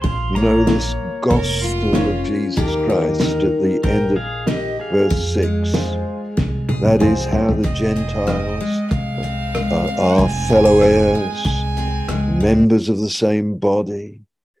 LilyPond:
<<
  \new Staff \with { instrumentName = "Fiddle" } { \time 4/4 \key f \minor \tempo 4 = 95 r2 bes'8 f'4 r8 | r1 | r1 | ees''2 f''2 |
aes''2 aes''4. r8 | }
  \new Staff \with { instrumentName = "Pedal steel guitar" } { \time 4/4 \key f \minor <f'' c'''>8 <des'' bes''>2 r4. | <ees' bes'>4 <ees' bes'>4 <bes' g''>8 <aes' f''>8 <g' ees''>8 <aes' f''>8~ | <aes' f''>2. r4 | r1 |
r1 | }
  \new Staff \with { instrumentName = "Upright piano" } { \time 4/4 \key f \minor r4 <f' bes' des''>8 r4. <f' bes' des''>8 r8 | r4 <ees' g' bes'>8 r4. <ees' g' bes'>8 r8 | r4 <f' aes' c''>8 r4. <f' aes' c''>8 r8 | r1 |
r1 | }
  \new Staff \with { instrumentName = "Steel-string acoustic guitar" } { \time 4/4 \key f \minor << { r8 bes2 f'8 des'4 | <bes ees' g'>8 ees'2~ ees'8 g'4 | r8 aes2 aes'8 c'4 | c'8 aes'8 c'8 aes4 c'8 aes8 c'8 |
c'8 f'16 aes'16 c'8 aes4 c'8 aes8 c'8 | } \\ { bes,4 f4 f,4 f4 | ees4 bes4 bes,4 bes4 | f,4 f4 c4 f4 | f,4 f4 c4 f4 |
f,4 f4 c4 f4 | } >> }
  \new Staff \with { instrumentName = "Upright bass" } { \clef bass \time 4/4 \key f \minor bes,,2 f,,2 | ees,2 bes,,2 | f,2 c,2 | f,,2 c,2 |
f,,2 c,4 des,4 | }
  \new DrumStaff \with { instrumentName = "Drums" } \drummode { \time 4/4 <hho bd>4 <hho sn>4 <hho bd>4 <hho sn>4 | <hho bd>4 <hho sn>4 <hho bd>4 <hho sn>4 | <hho bd>4 <hho sn>4 <bd sn>8 tommh16 tommh16 toml8 tomfh16 tomfh16 | <hh bd>8 hh8 <hh ss>4 <hh bd>8 hh8 <hh ss>4 |
<hh bd>8 hh8 <hh ss>4 <hh bd>8 hh8 <hh ss>4 | }
>>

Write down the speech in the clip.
you know, this gospel of Jesus Christ at the end of verse six, That is how the Gentiles uh, are fellow heirs, members of the same body,